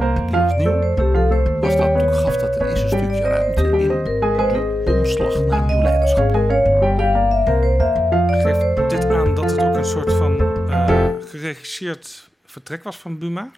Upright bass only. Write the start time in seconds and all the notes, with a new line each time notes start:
Already playing: C2
0.16 F2
0.97 C2
1.46 D#2
2.27 B1
2.60 A1
2.76 G#1
3.57 D#2
4.05 G#1
4.86 C2
5.19 A#1
5.35 C#2
6.17 G#1
6.66 G1
7.47 C2
7.79 E2
7.95 F2
8.77 C2
9.26 F2
10.07 F2
10.39 E2
10.56 F2
10.88 F1